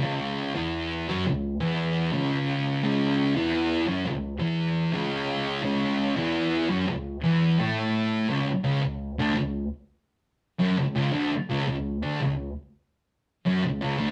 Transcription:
\new Staff \with { instrumentName = "Distorted electric guitar" } { \clef bass \time 4/4 \key d \lydian \tempo 4 = 85 <cis, cis>8. <e, e>8. <fis, fis>16 cis,8 <e, e>8. <cis, cis>4 | <cis, cis>8. <e, e>8. <fis, fis>16 cis,8 <e, e>8. <cis, cis>4 | <cis, cis>8. <e, e>8. <fis, fis>16 cis,8 <e, e>8 <a, a>4 <cis, cis>16 | r16 <cis, cis>16 cis,8 <d, d>16 cis,8 r4 r16 <fis, fis>16 cis,16 <cis, cis>16 <d, d>16 |
r16 <cis, cis>16 cis,8 <d, d>16 cis,8 r4 r16 <fis, fis>16 cis,16 <cis, cis>16 <d, d>16 | }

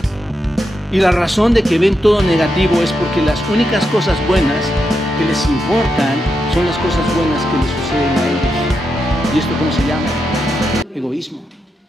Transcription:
<<
  \new Staff \with { instrumentName = "Overdriven electric guitar" } { \time 4/4 \key d \major \tempo 4 = 111 r1 | r1 | r1 | g'16 a'16 c''4. a'16 g'16 f'4. |
r1 | }
  \new Staff \with { instrumentName = "Overdriven electric guitar" } { \time 4/4 \key d \major r1 | d8 d'8 d8 d'8 a'8 fis'8 a'8 fis'8 | d8 d'8 d8 d'8 a'8 fis'8 a'8 fis'8 | f8 d8 d8 c'8 a'8 f'8 a'8 f'8 |
e,8 e8 gis8 d'8 e'8 b8 e'8 b8 | }
  \new Staff \with { instrumentName = "Overdriven electric guitar" } { \time 4/4 \key d \major r1 | <d a d' fis'>2~ <d a d' fis'>8 <d a d' fis'>8 <d a d' fis'>4 | <d a d' fis'>2~ <d a d' fis'>8 <d a d' fis'>8 <d a d' fis'>4 | <f, c f a c' f'>2~ <f, c f a c' f'>8 <f, c f a c' f'>8 <f, c f a c' f'>4 |
<e, b, e gis d' e'>2~ <e, b, e gis d' e'>8 <e, b, e gis d' e'>8 <e, b, e gis d' e'>4 | }
  \new Staff \with { instrumentName = "Fingered electric bass" } { \clef bass \time 4/4 \key d \major g,,8 d,8 g,,4 g,,8 g,,8 e,8 g,,8 | d,8 d,8 d,8 b,,8 d,8 d,8 d8 b,,8 | d,8 a,,8 d,4 d,8 d,8 b,8 d,8 | f,,8 f,,8 f,,8 d,8 f,,8 f,,8 f,8 d,8 |
e,,8 b,,8 e,,4 e,,8 e,,8 d,8 e,,8 | }
  \new DrumStaff \with { instrumentName = "Drums" } \drummode { \time 4/4 <hh bd>8. bd16 <hh sn>8. sn16 <hh bd>16 sn8 bd16 <hh sn>8 bd8 | <hh bd>8. bd16 <hh sn>4 <hh bd>16 sn8. <hh sn>8 bd8 | <hh bd>8. bd16 <hh sn>8. sn16 <hh bd>16 sn8 bd16 <hh sn>8 bd8 | <hh bd>8. bd16 <hh sn>4 <hh bd>16 sn8. <hh sn>8 bd8 |
<hh bd>8. bd16 <hh sn>4 <bd sn>8 sn8 sn16 sn16 sn16 sn16 | }
>>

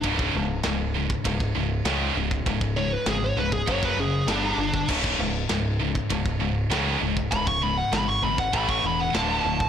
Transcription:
<<
  \new Staff \with { instrumentName = "Lead electric guitar" } { \time 4/4 \key cis \phrygian \tempo 4 = 99 r1 | r8 cis''16 b'16 gis'16 cis''16 b'16 gis'16 cis''16 b'16 gis'8 d'4 | r1 | b''16 cis'''16 b''16 fis''16 b''16 cis'''16 b''16 fis''16 b''16 cis'''16 b''16 fis''16 a''4 | }
  \new Staff \with { instrumentName = "Distorted electric guitar" } { \clef bass \time 4/4 \key cis \phrygian <cis, gis, cis>8 <cis, gis,>8 <cis, gis,>8 <cis, gis,>8 <cis, gis,>8 <cis, gis,>8 <cis, gis, cis>8 <cis, gis,>8 | <cis, gis,>8 <cis, gis,>8 <cis, gis,>8 <cis, gis,>8 <fis, cis fis>8 <fis, cis>8 <g, d g>8 <g, d>8 | <cis, gis, cis>8 <cis, gis,>8 <cis, gis,>8 <cis, gis,>8 <cis, gis,>8 <cis, gis,>8 <cis, gis, cis>8 <cis, gis,>8 | <cis, gis,>8 <cis, gis,>8 <cis, gis,>8 <cis, gis,>8 <a, e a>8 <a, e>8 <d, a, d>8 <d, a,>8 | }
  \new Staff \with { instrumentName = "Distorted electric guitar" } { \clef bass \time 4/4 \key cis \phrygian <cis, gis, cis>8 <cis, gis,>8 <cis, gis,>8 <cis, gis,>8 <cis, gis,>8 <cis, gis,>8 <cis, gis, cis>8 <cis, gis,>8 | <cis, gis,>8 <cis, gis,>8 <cis, gis,>8 <cis, gis,>8 <fis, cis fis>8 <fis, cis>8 <g, d g>8 <g, d>8 | <cis, gis, cis>8 <cis, gis,>8 <cis, gis,>8 <cis, gis,>8 <cis, gis,>8 <cis, gis,>8 <cis, gis, cis>8 <cis, gis,>8 | <cis, gis,>8 <cis, gis,>8 <cis, gis,>8 <cis, gis,>8 <a, e a>8 <a, e>8 <d, a, d>8 <d, a,>8 | }
  \new Staff \with { instrumentName = "Picked electric bass" } { \clef bass \time 4/4 \key cis \phrygian cis,,8 cis,,8 cis,,4 cis,,8 cis,,8 cis,8 cis,,8 | cis,,4 gis,,8 cis,,8 fis,,8 fis,,8 g,,8 g,,8 | cis,,8 cis,,8 cis,,4 cis,,8 cis,,8 cis,8 cis,,8 | cis,,4 gis,,8 gis,,8 a,,8 e,,8 d,,8 d,,8 | }
  \new DrumStaff \with { instrumentName = "Drums" } \drummode { \time 4/4 <bd rb>16 bd8. <rb sn>8. bd16 <bd rb>16 bd8. <rb sn>8. bd16 | <bd rb>16 bd8. <rb sn>8. bd16 <bd rb>16 bd8. <rb sn>8. bd16 | <cymc bd>16 bd8. <rb sn>8. bd16 <bd rb>16 bd8. <rb sn>8. bd16 | <bd rb>16 bd8. <rb sn>8. bd16 <bd rb>16 bd8. <rb sn>8. bd16 | }
>>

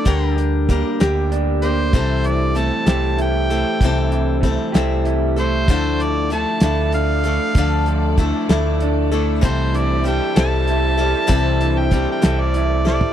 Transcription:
<<
  \new Staff \with { instrumentName = "Harmonica" } { \time 6/8 \key c \mixolydian \tempo 4. = 64 d''8 r2 c''8~ | c''8 d''8 a''4 g''4~ | g''4 r4. c''8~ | c''8 d''8 a''4 f''4~ |
f''4 r2 | c''8 d''8 g''8 a''4.~ | a''8. g''8 g''8 d''8. d''8 | }
  \new Staff \with { instrumentName = "String section" } { \time 6/8 \key c \mixolydian r2. | r2. | r2. | <a' d''>2.~ |
<a' d''>2. | <g' a' c'' e''>2.~ | <g' a' c'' e''>2. | }
  \new Staff \with { instrumentName = "Steel-string acoustic guitar" } { \time 6/8 \key c \mixolydian <d g d' g' bes'>4 <g d' g' bes'>8 <d g d' g' bes'>4 <d' g' bes'>8 | <c e g c' e' a'>4 <g c' e' a'>8 <c e g c' e' a'>4 <g c' e' a'>8 | <c e g c' e' a'>4 <g c' e' a'>8 <c e g c' e' a'>4 <g c' e' a'>8 | <d f a d' e' a'>4 <a d' e' a'>8 <d f a d' a'>4 <a d' a'>8 |
<d f a d' a'>4 <a d' e' a'>8 <d f a d' e' a'>4 <a d' e' a'>8 | <c e g c' e' a'>4 <g c' e' a'>8 <c e g c' e' a'>4 <g c' e' a'>8 | <c e g c' e' a'>4 <g c' e' a'>8 <c e g c' e' a'>4 <g c' e' a'>8 | }
  \new Staff \with { instrumentName = "Clean electric guitar" } { \time 6/8 \key c \mixolydian d8 d8 bes8 g'8 d'8 bes8 | c8 e8 a8 g'8 e'8 a8 | c8 e8 a8 g'8 e'8 a8 | d8 f8 a8 e'8 d'8 a8 |
d8 f8 a8 e'8 d'8 a8 | c8 e8 g8 a'8 e'8 g8 | c8 e8 g8 a'8 e'8 g8 | }
  \new Staff \with { instrumentName = "Fingered electric bass" } { \clef bass \time 6/8 \key c \mixolydian d,4. d,4. | c,4. c,4. | c,4. c,4. | d,4. d,4. |
d,4. d,4. | c,4. c,4. | c,4. c,4. | }
  \new DrumStaff \with { instrumentName = "Drums" } \drummode { \time 6/8 <hh bd>8 hh8 <hh bd>8 <hh sn>8 hh8 hh8 | <hh bd>8 hh8 hh8 <hh sn>8 hh8 hh8 | <hh bd>8 hh8 <hh bd>8 <hh sn>8 hh8 hh8 | <hh bd>8 hh8 hh8 <hh sn>8 hh8 hh8 |
<hh bd>8 hh8 <hh bd>8 <hh sn>8 hh8 hh8 | <hh bd>8 hh8 hh8 <hh sn>8 hh8 hh8 | <hh bd>8 hh8 <hh bd>8 <hh sn>8 hh8 sn16 tomfh16 | }
>>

